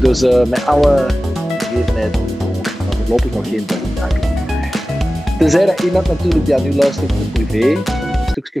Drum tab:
HH |xxxx-xxxxxxx-xxx|xxxx-xxxxxxx-xxx|xxxx-xxxxxxx-xxx|xxxx-xoxxxxx-xox|
CP |----x-------x---|----x-------x---|----x-------x---|----x-------x---|
SD |----o-------o---|----o-------o---|----o-------o---|----o-------o---|
BD |o-----o-o-----o-|o-----o-o------o|o-----o-o-----o-|o-----o-o-----oo|